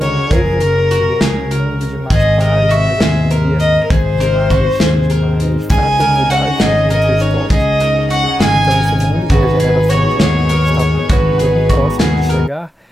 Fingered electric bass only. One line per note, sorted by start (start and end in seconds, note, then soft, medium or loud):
0.00 0.17 C#2 medium
0.31 1.07 F#1 medium
1.21 1.97 C#2 medium
2.10 2.86 G#1 medium
3.00 3.76 D#2 medium
3.91 4.66 G#1 medium
4.80 5.56 D#2 medium
5.70 6.46 C#2 medium
6.60 7.36 G#1 medium
7.50 8.26 C#2 medium
8.40 9.16 G#1 medium
9.30 10.06 G#1 medium
10.20 10.96 D#2 medium
11.10 11.86 G#1 medium
11.99 12.49 D#2 medium